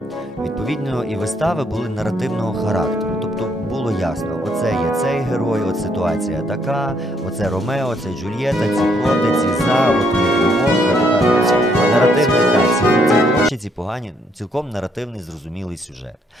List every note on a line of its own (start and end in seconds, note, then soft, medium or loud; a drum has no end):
0.00 0.28 C#2 medium
0.10 0.22 G#3 medium
0.10 0.19 E4 soft
0.10 0.20 E4 soft
0.10 0.20 G#4 soft
0.10 0.20 C#5 soft
0.10 0.20 G#5 soft
0.10 snare soft
0.36 0.82 G#1 soft
0.36 0.88 B3 medium
0.36 0.66 F#4 soft
0.36 concert bass drum medium
0.64 0.74 E4 soft
0.64 0.74 G#4 soft
0.64 0.91 G#4 soft
0.64 0.74 C#5 soft
0.64 0.75 C#5 soft
0.64 0.74 G#5 soft
0.64 snare soft
0.91 1.36 A2 soft
0.91 1.72 A3 medium
0.91 1.17 F#4 soft
0.91 concert bass drum medium
1.18 1.31 E4 soft
1.18 1.28 F#4 soft
1.18 1.29 F#4 soft
1.18 1.29 A4 soft
1.18 1.28 C#5 soft
1.18 1.29 C#5 soft
1.18 1.28 F#5 soft
1.18 snare soft
1.46 1.91 A2 soft
1.46 1.75 F#4 medium
1.46 concert bass drum medium
1.72 1.86 G#3 soft
1.72 1.99 E4 medium
1.72 1.82 F#4 soft
1.72 1.83 F#4 soft
1.72 1.82 A4 soft
1.72 1.82 C#5 soft
1.72 1.84 C#5 soft
1.72 1.82 F#5 soft
1.72 snare soft
2.00 2.45 F#2 soft
2.00 2.51 F#3 medium
2.00 2.12 F#4 medium
2.00 concert bass drum medium
2.27 3.10 D#4 soft
2.27 2.37 F#4 soft
2.27 2.38 F#4 soft
2.27 2.37 A4 soft
2.27 2.37 C#5 soft
2.27 2.37 F#5 soft
2.27 snare soft
2.54 2.99 C#2 medium
2.54 3.59 A3 medium
2.54 concert bass drum medium
2.81 2.91 F#4 soft
2.81 2.91 A4 soft
2.81 2.91 C#5 medium
2.81 2.91 C#5 soft
2.81 2.91 F#5 soft
2.81 snare soft
3.08 3.54 F#2 medium
3.08 4.73 C#4 medium
3.08 concert bass drum medium
3.36 3.46 F#4 medium
3.36 3.46 F#4 soft
3.36 3.46 A4 medium
3.36 3.45 C#5 soft
3.36 3.46 C#5 soft
3.36 3.45 F#5 soft
3.36 snare soft
3.62 4.08 C#2 medium
3.62 3.90 C#4 medium
3.62 concert bass drum medium
3.89 4.17 B3 medium
3.89 3.99 F#4 medium
3.89 4.00 F#4 soft
3.89 4.00 A4 soft
3.89 3.99 C#5 medium
3.89 4.00 C#5 soft
3.89 3.99 F#5 medium
3.89 snare soft
4.16 4.65 E2 medium
4.16 4.43 C#4 medium
4.16 5.21 G#4 soft
4.16 5.22 C#5 medium
4.16 concert bass drum medium
4.44 4.71 G#3 medium
4.44 4.54 G#4 medium
4.44 4.54 C#5 medium
4.44 snare soft
4.71 5.19 E2 medium
4.71 5.21 B3 medium
4.71 5.26 E4 medium
4.71 concert bass drum medium
4.98 5.08 G#4 soft
4.98 5.08 C#5 soft
4.98 snare soft
5.25 5.74 F#2 medium
5.25 6.08 A3 medium
5.25 5.81 C#4 medium
5.25 5.78 D#4 soft
5.25 5.80 F#4 medium
5.25 5.76 A4 soft
5.25 5.53 D#5 medium
5.25 concert bass drum medium
5.51 5.61 A4 soft
5.51 5.65 C#5 soft
5.51 5.62 D#5 soft
5.51 snare soft
5.79 6.28 G#2 medium
5.79 6.32 C4 soft
5.79 6.30 D#4 medium
5.79 6.31 G#4 soft
5.79 6.31 C5 soft
5.79 concert bass drum medium
6.06 6.33 G#3 medium
6.06 6.16 G#4 soft
6.06 6.16 C5 soft
6.06 snare soft
6.32 6.75 C#2 soft
6.32 8.20 E3 medium
6.32 8.23 E4 soft
6.32 8.19 E4 soft
6.32 8.19 G#4 soft
6.32 7.93 C#5 soft
6.32 concert bass drum medium
6.61 6.71 G#4 soft
6.61 6.71 C#5 soft
6.61 snare soft
6.89 7.36 C#2 soft
6.89 concert bass drum medium
7.16 7.25 G#4 soft
7.16 7.26 C#5 soft
7.16 snare soft
7.43 7.90 C#2 soft
7.43 concert bass drum medium
7.43 snare soft
7.70 7.80 G#4 soft
7.70 7.80 C#5 soft
7.97 8.45 C#2 medium
7.97 8.22 B4 medium
7.97 8.22 B5 soft
7.97 concert bass drum medium
7.97 snare soft
8.24 8.34 G#4 soft
8.24 8.49 A#4 medium
8.24 8.34 C#5 soft
8.24 8.49 A#5 soft
8.51 8.96 G#2 loud
8.51 9.56 D#3 medium
8.51 9.56 B3 medium
8.51 9.02 G#4 medium
8.51 8.76 B4 loud
8.51 9.02 B4 medium
8.51 8.57 B5 loud
8.51 concert bass drum medium
8.51 crash medium
8.77 8.87 G#3 medium
8.77 8.87 B3 medium
8.77 8.87 D#4 medium
8.77 8.90 C#5 medium
8.77 8.84 C#6 loud
8.77 snare medium
9.04 9.50 D#2 medium
9.04 9.60 B3 loud
9.04 9.56 G#4 medium
9.04 9.56 B4 medium
9.04 9.55 D#5 loud
9.04 9.55 D#6 loud
9.04 concert bass drum medium
9.04 snare medium
9.30 9.41 G#3 medium
9.30 9.41 B3 medium
9.30 9.40 D#4 medium
9.30 snare medium
9.46 snare medium
9.58 10.04 A#1 medium
9.58 10.67 G3 medium
9.58 10.67 A#3 medium
9.58 9.86 C#4 loud
9.58 10.11 G4 medium
9.58 10.11 A#4 medium
9.58 10.09 C#5 loud
9.58 10.10 C#6 loud
9.58 concert bass drum medium
9.58 snare medium
9.85 9.96 G3 medium
9.85 9.96 C#4 medium
9.85 10.68 F4 loud
9.85 9.96 G4 medium
10.00 snare medium
10.12 10.58 A#1 medium
10.12 10.63 G4 medium
10.12 10.63 A#4 medium
10.12 10.63 C#5 loud
10.12 10.63 C#6 loud
10.12 concert bass drum medium
10.12 snare medium
10.40 10.50 G3 medium
10.40 10.50 C#4 medium
10.40 10.50 G4 medium
10.66 11.12 B1 loud
10.66 12.79 G#3 medium
10.66 12.83 B3 loud
10.66 11.20 D#4 medium
10.66 11.17 G#4 medium
10.66 10.92 B4 loud
10.66 11.20 B4 medium
10.66 10.95 B5 loud
10.66 concert bass drum loud
10.66 crash soft
10.93 11.04 G#3 medium
10.93 11.04 B3 medium
10.93 11.04 B4 medium
10.93 11.20 E5 loud
10.93 11.20 E6 loud
10.93 snare medium
11.20 11.66 B1 loud
11.20 11.76 F#4 loud
11.20 12.25 G#4 loud
11.20 12.25 B4 loud
11.20 11.75 D#5 loud
11.20 11.71 D#6 loud
11.20 concert bass drum medium
11.20 snare medium
11.47 11.57 G#3 medium
11.47 11.57 B3 medium
11.47 11.58 B4 loud
11.47 snare medium
11.61 snare medium
11.74 12.20 B1 loud
11.74 12.82 G#4 loud
11.74 12.00 C#5 loud
11.74 11.81 C#6 loud
11.74 concert bass drum medium
11.74 snare loud
12.01 12.11 G#3 loud
12.01 12.11 B3 medium
12.01 12.28 B4 loud
12.01 12.11 B4 loud
12.01 12.08 B5 loud
12.15 snare medium
12.28 12.74 B1 loud
12.28 12.79 G#4 loud
12.28 12.79 B4 loud
12.28 12.54 D#5 loud
12.28 12.35 D#6 loud
12.28 concert bass drum medium
12.28 snare medium
12.54 12.65 G#3 medium
12.54 12.65 B3 loud
12.54 12.65 B4 medium
12.54 12.82 C#5 loud
12.54 12.62 C#6 loud
12.82 13.28 D#2 loud
12.82 13.49 G#3 loud
12.82 13.49 C4 loud
12.82 13.33 F#4 loud
12.82 13.33 G#4 loud
12.82 13.33 C5 loud
12.82 12.95 D#5 loud
12.82 12.89 D#6 loud
12.82 concert bass drum medium
12.82 crash soft
13.10 13.20 G#3 loud
13.10 13.20 C4 loud
13.10 13.20 G#4 loud
13.10 13.22 E5 loud
13.10 13.36 E6 loud
13.10 snare medium
13.37 13.49 D#2 loud
13.37 13.49 D#4 loud
13.37 13.49 G#4 loud
13.37 13.49 C5 loud
13.37 13.49 F#5 loud
13.37 13.49 F#6 loud
13.37 concert bass drum medium
13.37 snare medium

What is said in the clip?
Відповідно, і вистави були наративного характеру. Тобто було ясно, оце є цей герой, от ситуація така, оце Ромео, це Джульєта, ці проти, ці за, от у них любов, тра-та-та, тра-та-та. Погані, Наративний, ці хороші. ці, ці хороші, ці погані, цілком наративний, зрозумілий сюжет.